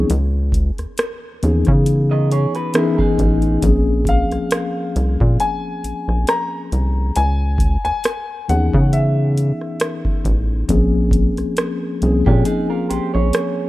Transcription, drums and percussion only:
0.10 closed hi-hat medium
0.52 kick medium
0.52 closed hi-hat medium
0.78 cross-stick soft
0.78 closed hi-hat soft
0.98 cross-stick medium
0.98 closed hi-hat medium
1.43 closed hi-hat medium
1.65 kick medium
1.65 cross-stick soft
1.65 closed hi-hat soft
1.86 closed hi-hat medium
2.31 closed hi-hat medium
2.55 cross-stick soft
2.55 closed hi-hat soft
2.74 cross-stick loud
2.74 closed hi-hat medium
2.99 kick medium
3.19 kick medium
3.19 closed hi-hat soft
3.42 closed hi-hat soft
3.62 kick medium
3.62 closed hi-hat medium
4.05 kick medium
4.05 closed hi-hat medium
4.32 cross-stick soft
4.32 closed hi-hat soft
4.51 cross-stick loud
4.51 closed hi-hat medium
4.96 closed hi-hat medium
5.20 kick medium
5.40 closed hi-hat medium
5.84 closed hi-hat medium
6.09 cross-stick soft
6.27 cross-stick loud
6.27 closed hi-hat medium
6.72 closed hi-hat soft
7.16 closed hi-hat medium
7.58 kick medium
7.58 closed hi-hat medium
7.85 cross-stick soft
7.85 closed hi-hat soft
8.04 cross-stick loud
8.04 closed hi-hat medium
8.49 closed hi-hat medium
8.74 kick medium
8.93 closed hi-hat medium
9.38 closed hi-hat medium
9.61 cross-stick soft
9.80 cross-stick loud
9.80 closed hi-hat medium
10.05 kick medium
10.25 kick medium
10.25 closed hi-hat medium
10.69 kick medium
10.69 closed hi-hat medium
11.11 kick medium
11.11 closed hi-hat medium
11.37 cross-stick soft
11.37 closed hi-hat soft
11.57 cross-stick loud
11.57 closed hi-hat medium
12.02 closed hi-hat medium
12.26 kick medium
12.45 closed hi-hat medium
12.91 closed hi-hat medium
13.15 cross-stick soft
13.33 cross-stick medium
13.33 closed hi-hat medium

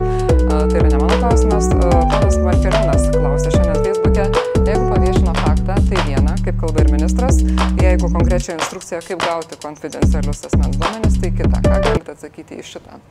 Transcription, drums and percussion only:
0.19 closed hi-hat medium
0.29 kick loud
0.29 closed hi-hat medium
0.39 closed hi-hat medium
0.50 closed hi-hat medium
0.60 closed hi-hat medium
0.70 closed hi-hat medium
0.80 kick medium
0.90 closed hi-hat medium
1.00 closed hi-hat medium
1.10 clap loud
1.10 closed hi-hat medium
1.20 closed hi-hat medium
1.31 kick loud
1.31 closed hi-hat medium
1.42 closed hi-hat medium
1.51 closed hi-hat medium
1.71 kick medium
1.82 closed hi-hat medium
1.91 kick loud
1.91 closed hi-hat medium
2.01 closed hi-hat medium
2.12 clap loud
2.12 closed hi-hat medium
2.22 kick loud
2.22 closed hi-hat medium
2.32 closed hi-hat medium
2.52 kick loud
2.52 open hi-hat medium
2.62 closed hi-hat medium
2.73 clap loud
2.73 closed hi-hat medium
2.83 closed hi-hat medium
2.93 kick loud
2.93 closed hi-hat medium
3.04 closed hi-hat medium
3.13 closed hi-hat medium
3.44 closed hi-hat medium
3.54 kick loud
3.54 closed hi-hat medium
3.64 closed hi-hat medium
3.75 closed hi-hat medium
3.84 closed hi-hat medium
3.95 closed hi-hat medium
4.05 kick loud
4.15 closed hi-hat medium
4.24 closed hi-hat medium
4.35 clap loud
4.35 closed hi-hat medium
4.45 closed hi-hat medium
4.55 kick loud
4.55 closed hi-hat medium
4.66 closed hi-hat medium
4.75 closed hi-hat medium
4.96 kick medium
5.06 closed hi-hat medium
5.16 kick loud
5.16 closed hi-hat medium
5.26 closed hi-hat medium
5.36 clap loud
5.36 closed hi-hat medium
5.46 kick loud
5.46 closed hi-hat medium
5.57 closed hi-hat medium
5.77 kick loud
5.77 open hi-hat medium
5.86 closed hi-hat medium
5.97 clap loud
5.97 closed hi-hat medium
6.07 closed hi-hat medium
6.17 kick loud
6.17 closed hi-hat medium
6.28 closed hi-hat medium
6.37 closed hi-hat medium
6.68 closed hi-hat medium
6.78 kick loud
6.78 closed hi-hat medium
6.88 closed hi-hat medium
6.99 closed hi-hat medium
7.08 closed hi-hat medium
7.19 closed hi-hat medium
7.29 kick loud
7.39 closed hi-hat medium
7.49 closed hi-hat medium
7.59 clap loud
7.59 closed hi-hat medium
7.69 closed hi-hat medium
7.79 kick loud
7.79 closed hi-hat medium
7.90 closed hi-hat medium
7.99 closed hi-hat medium
8.20 kick medium
8.30 closed hi-hat medium
8.40 closed hi-hat medium
8.50 closed hi-hat medium
8.60 clap loud
8.60 closed hi-hat medium
8.71 closed hi-hat medium
8.81 closed hi-hat medium
9.01 open hi-hat medium
9.11 closed hi-hat medium
9.21 clap loud
9.21 closed hi-hat medium
9.31 closed hi-hat medium
9.42 closed hi-hat medium
9.52 closed hi-hat medium
9.62 closed hi-hat medium
9.92 closed hi-hat medium
10.02 kick loud
10.02 closed hi-hat medium
10.12 closed hi-hat medium
10.23 closed hi-hat medium
10.33 closed hi-hat medium
10.43 closed hi-hat medium
10.53 kick loud
10.63 closed hi-hat medium
10.73 closed hi-hat medium
10.83 clap loud
10.83 closed hi-hat medium
10.93 closed hi-hat medium
11.04 kick loud
11.04 closed hi-hat medium
11.14 closed hi-hat medium
11.24 closed hi-hat medium
11.44 kick medium
11.55 closed hi-hat medium
11.64 kick loud
11.64 closed hi-hat medium
11.74 closed hi-hat medium
11.85 clap loud
11.85 closed hi-hat medium

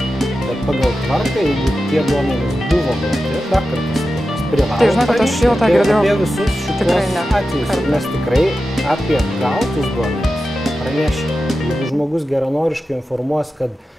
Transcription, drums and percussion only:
0.21 snare loud
0.21 ride loud
0.42 snare soft
0.42 ride medium
0.63 ride medium
0.83 kick loud
0.83 ride loud
1.04 ride medium
1.25 snare loud
1.25 ride loud
1.46 ride medium
1.67 kick loud
1.67 ride loud
1.88 snare soft
1.88 ride medium
2.08 snare loud
2.08 ride loud
2.29 ride medium
2.50 ride medium
2.71 kick loud
2.71 ride medium
2.92 snare soft
2.92 ride medium
3.13 snare loud
3.13 ride medium
3.34 snare soft
3.34 ride medium
3.54 kick loud
3.54 snare soft
3.54 ride medium
3.75 ride medium
3.96 snare loud
3.96 ride loud
4.17 snare soft
4.17 ride medium
4.38 ride medium
4.59 kick loud
4.59 ride loud
4.80 ride medium
5.01 snare loud
5.01 ride loud
5.22 ride medium
5.42 kick loud
5.42 ride loud
5.64 ride medium
5.84 snare loud
5.84 ride loud
6.06 ride medium
6.26 ride medium
6.47 kick loud
6.47 crash loud
6.68 ride medium
6.89 snare loud
6.89 ride medium
7.10 snare soft
7.10 ride medium
7.31 kick loud
7.31 snare soft
7.31 ride loud
7.51 ride medium
7.73 snare loud
7.73 ride loud
7.94 snare soft
7.94 ride medium
8.14 ride medium
8.36 kick loud
8.36 ride loud
8.57 ride medium
8.78 snare loud
8.78 ride loud
8.98 snare soft
8.98 ride medium
9.19 kick loud
9.19 ride loud
9.41 ride medium
9.61 snare loud
9.61 ride loud
9.82 ride medium
10.04 snare soft
10.04 ride medium
10.24 kick loud
10.24 ride loud
10.45 ride medium
10.66 snare loud
10.66 ride medium
10.87 ride medium
11.08 kick loud
11.08 ride loud
11.28 ride medium
11.50 snare loud
11.50 ride loud
11.71 snare soft
11.71 ride medium

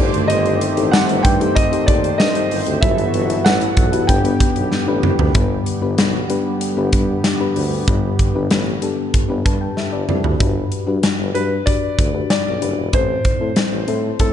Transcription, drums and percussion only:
0.14 closed hi-hat soft
0.30 closed hi-hat medium
0.46 closed hi-hat soft
0.61 closed hi-hat medium
0.77 closed hi-hat medium
0.93 snare loud
0.93 tambourine medium
1.09 closed hi-hat soft
1.25 kick medium
1.25 closed hi-hat medium
1.41 closed hi-hat medium
1.56 kick medium
1.56 closed hi-hat medium
1.73 closed hi-hat medium
1.88 kick loud
1.88 closed hi-hat medium
2.04 closed hi-hat soft
2.20 snare loud
2.20 tambourine medium
2.35 closed hi-hat medium
2.51 open hi-hat medium
2.67 closed hi-hat soft
2.83 kick loud
2.83 closed hi-hat medium
2.98 closed hi-hat soft
3.14 closed hi-hat medium
3.30 closed hi-hat medium
3.46 snare loud
3.46 tambourine medium
3.61 closed hi-hat soft
3.77 kick medium
3.77 closed hi-hat medium
3.93 closed hi-hat medium
4.09 kick medium
4.09 closed hi-hat medium
4.25 closed hi-hat medium
4.40 kick medium
4.40 closed hi-hat medium
4.56 closed hi-hat soft
4.72 snare medium
5.03 mid tom medium
5.19 floor tom medium
5.35 kick loud
5.35 closed hi-hat medium
5.66 closed hi-hat medium
5.98 snare loud
5.98 closed hi-hat medium
6.30 closed hi-hat medium
6.61 closed hi-hat medium
6.93 kick medium
6.93 closed hi-hat medium
7.24 snare medium
7.24 closed hi-hat medium
7.56 open hi-hat medium
7.88 kick loud
7.88 closed hi-hat medium
8.19 kick medium
8.19 closed hi-hat medium
8.51 snare loud
8.51 closed hi-hat medium
8.82 closed hi-hat medium
9.14 kick medium
9.14 closed hi-hat medium
9.46 kick medium
9.46 closed hi-hat medium
9.77 snare soft
10.09 mid tom medium
10.24 floor tom medium
10.40 kick loud
10.40 closed hi-hat medium
10.72 closed hi-hat medium
11.03 snare loud
11.03 closed hi-hat medium
11.35 closed hi-hat medium
11.67 kick medium
11.67 closed hi-hat medium
11.99 kick medium
11.99 closed hi-hat medium
12.30 snare medium
12.30 closed hi-hat medium
12.62 closed hi-hat medium
12.93 kick loud
12.93 closed hi-hat medium
13.25 kick medium
13.25 closed hi-hat medium
13.56 snare loud
13.56 closed hi-hat medium
13.88 closed hi-hat medium
14.19 kick medium
14.19 closed hi-hat medium

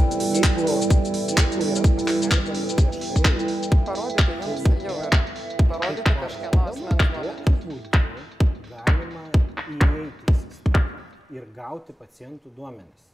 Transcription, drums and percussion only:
0.11 closed hi-hat medium
0.11 shaker soft
0.20 open hi-hat loud
0.35 closed hi-hat medium
0.35 shaker medium
0.44 kick loud
0.44 clap loud
0.44 shaker medium
0.58 shaker soft
0.67 open hi-hat loud
0.81 closed hi-hat medium
0.81 shaker medium
0.90 kick loud
0.90 shaker medium
1.05 closed hi-hat soft
1.05 shaker soft
1.14 open hi-hat loud
1.28 closed hi-hat medium
1.28 shaker medium
1.37 kick loud
1.37 clap loud
1.37 shaker medium
1.52 closed hi-hat soft
1.52 shaker soft
1.61 open hi-hat loud
1.75 closed hi-hat medium
1.75 shaker medium
1.84 kick loud
1.84 shaker soft
1.99 closed hi-hat medium
1.99 shaker soft
2.08 clap medium
2.08 open hi-hat loud
2.22 closed hi-hat medium
2.22 shaker medium
2.31 kick loud
2.31 clap loud
2.31 shaker medium
2.46 shaker soft
2.55 open hi-hat loud
2.69 closed hi-hat medium
2.69 shaker medium
2.78 kick loud
2.78 shaker medium
2.92 closed hi-hat soft
2.92 shaker soft
3.01 open hi-hat loud
3.16 kick medium
3.16 closed hi-hat medium
3.16 shaker medium
3.25 kick loud
3.25 clap loud
3.25 shaker medium
3.39 closed hi-hat soft
3.39 shaker soft
3.48 open hi-hat loud
3.63 closed hi-hat medium
3.63 shaker medium
3.72 kick loud
3.86 closed hi-hat soft
3.95 open hi-hat loud
4.10 closed hi-hat medium
4.19 kick loud
4.19 clap loud
4.42 open hi-hat loud
4.57 closed hi-hat medium
4.65 kick loud
4.80 closed hi-hat soft
4.89 open hi-hat loud
5.03 closed hi-hat medium
5.12 kick loud
5.12 clap loud
5.27 closed hi-hat soft
5.36 open hi-hat loud
5.50 closed hi-hat medium
5.59 kick loud
5.74 closed hi-hat medium
5.83 clap medium
5.83 open hi-hat medium
5.97 closed hi-hat medium
6.06 kick loud
6.06 clap loud
6.29 open hi-hat loud
6.44 closed hi-hat medium
6.53 kick loud
6.67 closed hi-hat soft
6.76 open hi-hat medium
6.91 kick medium
6.91 closed hi-hat medium
7.00 kick loud
7.00 clap loud
7.14 closed hi-hat soft
7.23 open hi-hat medium
7.38 closed hi-hat medium
7.47 kick loud
7.61 closed hi-hat medium
7.70 open hi-hat medium
7.85 closed hi-hat medium
7.94 kick loud
7.94 clap loud
8.17 open hi-hat medium
8.32 closed hi-hat medium
8.40 kick loud
8.55 closed hi-hat soft
8.64 open hi-hat medium
8.78 closed hi-hat medium
8.87 kick loud
8.87 clap loud
9.02 closed hi-hat medium
9.11 open hi-hat medium
9.25 closed hi-hat medium
9.34 kick loud
9.49 closed hi-hat medium
9.58 clap medium
9.58 open hi-hat loud
9.72 closed hi-hat medium
9.81 kick loud
9.81 clap loud
9.96 closed hi-hat soft
10.04 open hi-hat medium
10.19 closed hi-hat medium
10.28 kick loud
10.42 closed hi-hat soft
10.51 open hi-hat medium
10.66 kick medium
10.66 closed hi-hat medium
10.75 kick loud
10.75 clap loud
10.89 closed hi-hat soft
10.98 open hi-hat medium
11.13 closed hi-hat medium

